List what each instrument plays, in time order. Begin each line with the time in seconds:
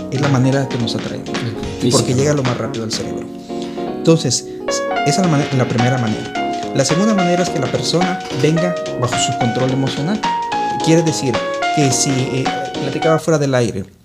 Already playing: analog synth bass B1, fm electric piano F#3 A#3 C#4 D#4 D#5
0.15 fm electric piano F#5, closed hi-hat
0.24 fm electric piano C#4 A#4 G#5, snare, clap, closed hi-hat
0.44 fm electric piano A#5
0.52 fm electric piano B3 G#4, closed hi-hat
0.71 fm electric piano A#3 F#4, snare, closed hi-hat
0.80 analog synth bass F#1, fm electric piano G#3 A#3 C#4 F4, kick, closed hi-hat
0.99 snare
1.08 analog synth bass F#1, kick, closed hi-hat
1.26 fm electric piano G#3 A#3 C#4 F4, closed hi-hat
1.35 analog synth bass G#1, snare, clap, closed hi-hat
1.54 analog synth bass G#1, fm electric piano G#4
1.63 fm electric piano C#4 A#4, kick, open hi-hat
1.81 analog synth bass F#1, fm electric piano A#3 F#4, kick, closed hi-hat
1.91 analog synth bass C#2, fm electric piano G#3 B3 D#4 E4, closed hi-hat
2.00 fm electric piano F4
2.18 analog synth bass C#3, kick, closed hi-hat
2.37 closed hi-hat
2.46 snare, clap, closed hi-hat
2.65 analog synth bass C#3
2.74 closed hi-hat
2.93 analog synth bass C#2, snare, closed hi-hat
3.02 fm electric piano D#2 F#3 A#3 C#4 F4
3.48 fm electric piano D#2 F#3 A#3 C#4 F4
3.76 fm electric piano D#2 F#3 A#3 C#4 F4
3.86 fm electric piano C#3 G#3 B3 D#4 F#4
4.60 fm electric piano B3 G#4
4.68 fm electric piano D#4 B4, grand piano C#5
4.88 fm electric piano C#4 A#4, grand piano F#5
4.96 fm electric piano B3 G#4, grand piano F5
5.15 fm electric piano A#3 F#4
5.23 analog synth bass F#1, fm electric piano A#3 C#4 F4 G#4, kick, closed hi-hat, crash
5.42 snare, closed hi-hat
5.52 analog synth bass F#1, fm electric piano F3 A#3 C#4 G#4, kick, closed hi-hat
5.70 kick, closed hi-hat
5.79 grand piano F#5, snare, clap, closed hi-hat
5.97 analog synth bass A#1, closed hi-hat
6.07 analog synth bass A#1, kick, open hi-hat
6.25 kick, closed hi-hat
6.35 analog synth bass C#2, fm electric piano B3 D#4 F4 G#4, grand piano F5, closed hi-hat
6.53 analog synth bass G#2, closed hi-hat
6.63 analog synth bass G#2, kick, closed hi-hat
6.81 closed hi-hat
6.90 grand piano C#5, snare, clap, closed hi-hat
7.09 closed hi-hat
7.18 grand piano F5, open hi-hat
7.37 snare, closed hi-hat
7.46 analog synth bass D#2, fm electric piano C#4 F4 F#4 A#4, kick, closed hi-hat
7.65 snare, closed hi-hat
7.75 analog synth bass D#2, fm electric piano C#4 F4 F#4 A#4, kick, closed hi-hat
7.93 closed hi-hat
8.01 grand piano F#5, snare, clap, closed hi-hat
8.20 analog synth bass B1, closed hi-hat
8.30 analog synth bass B1, fm electric piano C#4 D#4 F#4 A#4, kick, open hi-hat
8.49 kick, closed hi-hat
8.57 grand piano D#5, closed hi-hat
8.77 analog synth bass C#2, closed hi-hat
8.86 analog synth bass C#2, closed hi-hat
9.04 kick, closed hi-hat
9.13 grand piano F5, snare, clap, closed hi-hat
9.32 closed hi-hat
9.41 analog synth bass B1, grand piano F#5, kick, open hi-hat
9.59 analog synth bass F1, snare, closed hi-hat
9.69 analog synth bass F#1, fm electric piano C#4 F4 G#4 A#4, kick, closed hi-hat
9.87 snare, closed hi-hat
9.97 analog synth bass F#1, fm electric piano C#4 F4 G#4 A#4, kick, closed hi-hat, tambourine
10.15 kick, closed hi-hat
10.24 grand piano A#5, snare, clap, closed hi-hat, tambourine
10.42 analog synth bass A#1, closed hi-hat
10.52 analog synth bass A#1, grand piano G#5, kick, open hi-hat, tambourine
10.70 kick, closed hi-hat
10.80 analog synth bass C#2, fm electric piano D#4 F4 G#4 B4, closed hi-hat, tambourine
10.98 analog synth bass G#2, closed hi-hat
11.07 analog synth bass G#2, kick, closed hi-hat, tambourine
11.26 closed hi-hat
11.35 grand piano C#5, snare, clap, closed hi-hat, tambourine
11.54 closed hi-hat
11.62 grand piano F5, open hi-hat, tambourine
11.81 snare, closed hi-hat
11.91 analog synth bass D#2, fm electric piano C#4 F4 F#4 A#4, kick, closed hi-hat
12.09 snare, closed hi-hat
12.18 analog synth bass D#2, fm electric piano C#4 F4 F#4 G#4, kick, closed hi-hat, tambourine
12.26 fm electric piano A#4
12.37 closed hi-hat
12.46 grand piano F#5, snare, clap, closed hi-hat, tambourine
12.65 analog synth bass B1, closed hi-hat
12.74 analog synth bass B1, fm electric piano C#4 D#4 F#4 A#4, kick, open hi-hat, tambourine
12.92 kick, closed hi-hat
13.02 grand piano F#5, closed hi-hat, tambourine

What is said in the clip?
Es la manera que nos atraemos, porque llega lo más rápido al cerebro. Entonces, esa es la primera manera. La segunda manera es que la persona venga bajo su control emocional. Quiere decir que si, eh, platicaba fuera del aire,